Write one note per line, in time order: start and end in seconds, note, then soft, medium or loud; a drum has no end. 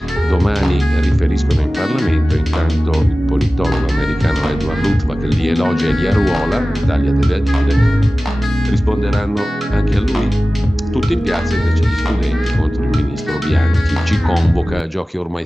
0.00 0.15 D#1 loud
0.00 6.78 D#3 medium
0.00 2.98 A#3 medium
0.00 2.98 C#4 medium
0.00 0.63 F#4 medium
0.00 4.88 F#4 medium
0.08 0.33 A#4 medium
0.08 closed hi-hat medium
0.16 0.42 D#2 medium
0.16 1.22 G#4 medium
0.40 1.58 C#2 loud
0.40 kick medium
0.40 closed hi-hat soft
0.56 closed hi-hat medium
0.64 1.70 F#4 medium
0.64 clap loud
0.80 1.05 G#4 medium
0.80 closed hi-hat soft
1.03 closed hi-hat medium
1.12 kick loud
1.51 kick loud
1.51 closed hi-hat medium
1.59 2.65 D#4 medium
1.75 1.96 F#4 medium
1.75 closed hi-hat soft
1.98 2.05 C#4 medium
1.98 closed hi-hat medium
2.07 3.01 D#2 medium
2.07 2.18 C#4 medium
2.30 kick loud
2.30 closed hi-hat soft
2.46 closed hi-hat medium
2.54 clap loud
2.70 closed hi-hat soft
2.93 closed hi-hat medium
3.01 3.96 B1 medium
3.01 14.40 B2 medium
3.01 6.79 F#3 medium
3.01 4.08 C#4 medium
3.01 kick loud
3.41 kick loud
3.41 closed hi-hat medium
3.65 3.71 G#4 medium
3.65 closed hi-hat soft
3.73 3.84 G#4 medium
3.73 clap loud
3.89 4.14 A#4 medium
3.89 closed hi-hat medium
3.97 4.20 F#1 medium
4.20 5.39 F#1 medium
4.20 4.47 A#4 medium
4.20 kick loud
4.20 closed hi-hat soft
4.36 closed hi-hat medium
4.44 5.51 A#3 medium
4.44 clap loud
4.60 closed hi-hat soft
4.68 4.94 G#4 medium
4.84 closed hi-hat medium
4.91 6.81 G#4 medium
4.91 kick loud
5.32 kick loud
5.32 closed hi-hat medium
5.40 6.46 B3 medium
5.56 closed hi-hat soft
5.64 5.74 F#4 medium
5.79 5.85 F#4 medium
5.79 closed hi-hat medium
5.88 6.82 F#1 medium
5.88 6.10 C#4 medium
6.11 6.80 C#4 medium
6.11 kick loud
6.11 closed hi-hat soft
6.27 closed hi-hat medium
6.35 clap loud
6.52 closed hi-hat soft
6.75 closed hi-hat soft
6.83 7.78 C#2 loud
6.83 10.61 E3 medium
6.83 8.72 C#4 medium
6.83 7.89 C#4 medium
6.83 14.41 G#4 medium
6.83 kick loud
7.23 kick loud
7.23 closed hi-hat soft
7.23 claves soft
7.47 7.52 G#4 medium
7.47 closed hi-hat soft
7.55 7.65 G#4 medium
7.55 clap loud
7.71 7.96 A#4 medium
7.71 closed hi-hat medium
7.79 8.04 G#1 medium
8.02 9.20 B1 loud
8.02 kick loud
8.02 closed hi-hat soft
8.18 closed hi-hat soft
8.26 9.32 G#3 soft
8.26 clap loud
8.42 8.67 G#4 medium
8.42 closed hi-hat soft
8.65 closed hi-hat medium
8.74 14.41 D#4 medium
8.74 kick loud
9.13 kick medium
9.13 closed hi-hat soft
9.13 claves medium
9.37 9.58 F#4 medium
9.37 closed hi-hat soft
9.61 9.66 C#4 medium
9.61 closed hi-hat medium
9.61 claves soft
9.69 10.63 G#1 medium
9.69 9.79 C#4 medium
9.92 kick loud
9.92 closed hi-hat soft
10.08 closed hi-hat soft
10.16 10.84 G#3 medium
10.16 clap loud
10.32 closed hi-hat soft
10.55 closed hi-hat medium
10.62 11.58 E1 loud
10.62 14.40 E3 medium
10.62 kick loud
11.03 kick loud
11.03 closed hi-hat medium
11.03 claves medium
11.12 12.18 A#3 medium
11.27 11.33 G#4 medium
11.27 closed hi-hat soft
11.35 11.45 G#4 medium
11.35 clap loud
11.51 11.76 A#4 medium
11.51 closed hi-hat medium
11.59 11.84 E2 medium
11.83 13.01 B1 medium
11.83 12.09 A#4 medium
11.83 kick loud
11.83 closed hi-hat soft
11.98 closed hi-hat medium
12.06 clap loud
12.23 closed hi-hat soft
12.31 12.56 G#4 medium
12.46 closed hi-hat medium
12.54 kick loud
12.94 kick loud
12.94 closed hi-hat medium
12.94 claves medium
13.18 closed hi-hat soft
13.27 13.36 F#4 medium
13.42 13.47 F#4 medium
13.42 closed hi-hat medium
13.42 claves soft
13.49 14.44 E2 medium
13.49 14.55 E3 medium
13.49 13.72 C#4 medium
13.73 14.42 C#4 medium
13.73 kick loud
13.73 closed hi-hat soft
13.89 closed hi-hat medium
13.97 clap loud
14.13 kick medium
14.13 closed hi-hat soft
14.36 closed hi-hat medium
14.45 14.80 D#1 loud
14.45 14.80 D#3 medium
14.45 14.80 A#3 medium
14.45 14.80 C#4 medium
14.45 14.80 F#4 medium
14.45 kick loud
14.66 14.80 F#3 medium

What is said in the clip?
domani riferiscono in Parlamento, intanto il politologo americano Edward Lutvak li elogia e li arruola, l'Italia deve agire, risponderanno anche a lui? Tutti in piazza invece gli studenti contro il ministro Bianchi, ci convoca a giochi ormai